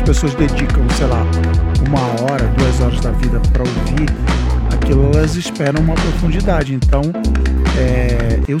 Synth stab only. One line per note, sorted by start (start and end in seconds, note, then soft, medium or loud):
0.38 0.52 A3 medium
0.38 0.52 C4 medium
0.38 0.52 E4 loud
2.07 2.16 A3 medium
2.07 2.16 C4 medium
2.07 2.16 E4 medium
3.76 3.90 A3 medium
3.76 3.90 C4 medium
3.76 3.90 E4 loud
4.82 4.90 A3 loud
4.82 4.90 C4 medium
4.82 4.90 E4 loud
5.45 5.54 A3 medium
5.45 5.54 C4 medium
5.45 5.54 E4 medium
7.14 7.28 A3 medium
7.14 7.28 C4 medium
7.14 7.28 E4 loud